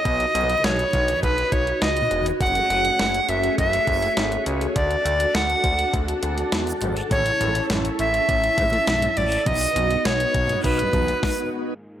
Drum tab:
HH |xxxxxxxxxxxxxxxx|xxxxxxxxxxxxxxxx|xxxxxxxxxxxxxxxx|xxxxxxxxxxxxxxxx|
SD |----o-------o---|----o-------o---|----o-------o---|----o-------o---|
BD |o-----o-o-o-----|o-------o-o-----|o-----o-o-------|o-------o-o-----|

HH |xxxxxxxxxxxx----|
SD |----o-------o---|
BD |o-----o-o-o-o---|